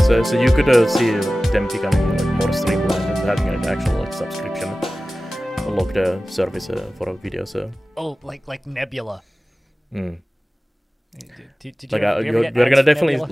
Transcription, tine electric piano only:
0.00 1.46 F3 medium
0.00 1.46 A3 medium
0.00 1.46 C4 medium
0.00 1.46 E4 medium
0.00 1.46 G4 medium
1.92 2.60 E3 medium
1.92 2.60 G3 medium
1.92 2.61 B3 medium
1.92 2.61 D4 medium
1.92 2.61 G4 loud
2.66 2.79 E3 medium
2.66 2.79 G3 medium
2.66 2.79 B3 medium
2.66 2.79 D4 medium
2.66 2.79 G4 medium
5.79 6.47 G3 medium
5.79 6.47 A3 medium
5.79 6.48 C4 medium
5.79 6.48 D4 medium
5.79 6.48 A4 medium
6.53 6.66 G3 medium
6.53 6.66 B3 medium
6.53 6.66 C4 medium
6.53 6.66 D4 medium
6.53 6.67 A4 medium

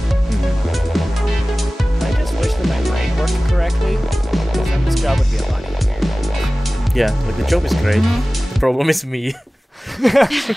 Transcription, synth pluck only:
0.11 0.31 C#5 medium
0.43 0.63 C#5 medium
0.74 1.02 B4 medium
1.16 1.37 G#4 medium
1.49 1.69 G#4 medium
1.80 2.00 B4 loud
2.12 2.32 B4 medium
2.43 2.71 A4 medium
2.85 3.06 F#4 medium
3.18 3.38 F#4 medium
3.49 3.69 A4 loud
3.81 4.01 A4 loud
4.12 4.39 G#4 medium
4.54 4.75 F#4 medium
4.87 5.07 E4 loud

